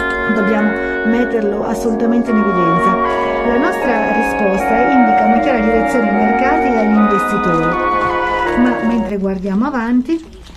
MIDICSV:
0, 0, Header, 1, 6, 480
1, 0, Start_track
1, 0, Key_signature, 6, "major"
1, 0, Tempo, 837989
1, 1297, Time_signature, 3, 2, 24, 8
1, 1297, Tempo, 772201
1, 3697, Tempo, 824176
1, 4177, Tempo, 750000
1, 5550, End_track
2, 0, Start_track
2, 0, Title_t, "Flute"
2, 0, Program_c, 0, 73
2, 0, Note_on_c, 0, 73, 49
2, 91, Note_off_c, 0, 73, 0
2, 96, Note_on_c, 0, 73, 49
2, 572, Note_off_c, 0, 73, 0
2, 580, Note_on_c, 0, 73, 47
2, 936, Note_off_c, 0, 73, 0
2, 1064, Note_on_c, 0, 73, 55
2, 1293, Note_off_c, 0, 73, 0
2, 1304, Note_on_c, 0, 85, 95
2, 1786, Note_on_c, 0, 83, 78
2, 1795, Note_off_c, 0, 85, 0
2, 2013, Note_off_c, 0, 83, 0
2, 2019, Note_on_c, 0, 82, 81
2, 2263, Note_on_c, 0, 80, 80
2, 2272, Note_off_c, 0, 82, 0
2, 2746, Note_on_c, 0, 78, 80
2, 2756, Note_off_c, 0, 80, 0
2, 3227, Note_on_c, 0, 77, 81
2, 3237, Note_off_c, 0, 78, 0
2, 3703, Note_on_c, 0, 78, 79
2, 3712, Note_off_c, 0, 77, 0
2, 4173, Note_off_c, 0, 78, 0
2, 4176, Note_on_c, 0, 87, 100
2, 4674, Note_on_c, 0, 85, 84
2, 4684, Note_off_c, 0, 87, 0
2, 4913, Note_on_c, 0, 83, 82
2, 4923, Note_off_c, 0, 85, 0
2, 5145, Note_on_c, 0, 82, 81
2, 5155, Note_off_c, 0, 83, 0
2, 5451, Note_off_c, 0, 82, 0
2, 5550, End_track
3, 0, Start_track
3, 0, Title_t, "Oboe"
3, 0, Program_c, 1, 68
3, 0, Note_on_c, 1, 65, 81
3, 336, Note_on_c, 1, 66, 61
3, 344, Note_off_c, 1, 65, 0
3, 819, Note_off_c, 1, 66, 0
3, 1296, Note_on_c, 1, 70, 65
3, 1786, Note_on_c, 1, 73, 57
3, 1795, Note_off_c, 1, 70, 0
3, 2250, Note_off_c, 1, 73, 0
3, 2263, Note_on_c, 1, 73, 58
3, 2729, Note_off_c, 1, 73, 0
3, 2750, Note_on_c, 1, 70, 57
3, 3214, Note_off_c, 1, 70, 0
3, 3232, Note_on_c, 1, 70, 65
3, 4166, Note_off_c, 1, 70, 0
3, 4194, Note_on_c, 1, 71, 60
3, 5151, Note_on_c, 1, 73, 60
3, 5161, Note_off_c, 1, 71, 0
3, 5454, Note_off_c, 1, 73, 0
3, 5550, End_track
4, 0, Start_track
4, 0, Title_t, "Clarinet"
4, 0, Program_c, 2, 71
4, 0, Note_on_c, 2, 58, 47
4, 92, Note_off_c, 2, 58, 0
4, 95, Note_on_c, 2, 58, 44
4, 572, Note_off_c, 2, 58, 0
4, 581, Note_on_c, 2, 58, 47
4, 1052, Note_off_c, 2, 58, 0
4, 1063, Note_on_c, 2, 58, 43
4, 1292, Note_off_c, 2, 58, 0
4, 1302, Note_on_c, 2, 58, 62
4, 2248, Note_on_c, 2, 61, 60
4, 2258, Note_off_c, 2, 58, 0
4, 2636, Note_off_c, 2, 61, 0
4, 2742, Note_on_c, 2, 61, 64
4, 2984, Note_on_c, 2, 63, 58
4, 2993, Note_off_c, 2, 61, 0
4, 3220, Note_off_c, 2, 63, 0
4, 3223, Note_on_c, 2, 63, 61
4, 3468, Note_on_c, 2, 61, 63
4, 3478, Note_off_c, 2, 63, 0
4, 4183, Note_off_c, 2, 61, 0
4, 4187, Note_on_c, 2, 59, 60
4, 4681, Note_on_c, 2, 65, 57
4, 4691, Note_off_c, 2, 59, 0
4, 5452, Note_off_c, 2, 65, 0
4, 5550, End_track
5, 0, Start_track
5, 0, Title_t, "French horn"
5, 0, Program_c, 3, 60
5, 0, Note_on_c, 3, 49, 44
5, 91, Note_off_c, 3, 49, 0
5, 94, Note_on_c, 3, 49, 44
5, 571, Note_off_c, 3, 49, 0
5, 587, Note_on_c, 3, 49, 46
5, 1055, Note_off_c, 3, 49, 0
5, 1075, Note_on_c, 3, 49, 46
5, 1298, Note_off_c, 3, 49, 0
5, 1311, Note_on_c, 3, 54, 62
5, 1557, Note_on_c, 3, 58, 59
5, 1567, Note_off_c, 3, 54, 0
5, 1779, Note_off_c, 3, 58, 0
5, 1783, Note_on_c, 3, 56, 57
5, 2252, Note_on_c, 3, 54, 61
5, 2262, Note_off_c, 3, 56, 0
5, 3699, Note_on_c, 3, 58, 65
5, 3707, Note_off_c, 3, 54, 0
5, 3925, Note_off_c, 3, 58, 0
5, 3929, Note_on_c, 3, 58, 65
5, 4101, Note_off_c, 3, 58, 0
5, 4172, Note_on_c, 3, 56, 60
5, 4662, Note_on_c, 3, 53, 56
5, 4672, Note_off_c, 3, 56, 0
5, 5134, Note_on_c, 3, 51, 67
5, 5144, Note_off_c, 3, 53, 0
5, 5364, Note_on_c, 3, 54, 61
5, 5374, Note_off_c, 3, 51, 0
5, 5550, Note_off_c, 3, 54, 0
5, 5550, End_track
6, 0, Start_track
6, 0, Title_t, "Bassoon"
6, 0, Program_c, 4, 70
6, 0, Note_on_c, 4, 42, 55
6, 284, Note_off_c, 4, 42, 0
6, 337, Note_on_c, 4, 42, 50
6, 763, Note_off_c, 4, 42, 0
6, 823, Note_on_c, 4, 42, 54
6, 1243, Note_off_c, 4, 42, 0
6, 1297, Note_on_c, 4, 42, 70
6, 2220, Note_off_c, 4, 42, 0
6, 2248, Note_on_c, 4, 44, 60
6, 2721, Note_off_c, 4, 44, 0
6, 2733, Note_on_c, 4, 46, 65
6, 3702, Note_on_c, 4, 42, 55
6, 3710, Note_off_c, 4, 46, 0
6, 4179, Note_off_c, 4, 42, 0
6, 4182, Note_on_c, 4, 44, 69
6, 5141, Note_on_c, 4, 46, 61
6, 5151, Note_off_c, 4, 44, 0
6, 5449, Note_off_c, 4, 46, 0
6, 5550, End_track
0, 0, End_of_file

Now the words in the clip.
dobbiamo metterlo assolutamente in evidenza. La nostra risposta indica una chiara direzione ai mercati e agli investitori, ma mentre guardiamo avanti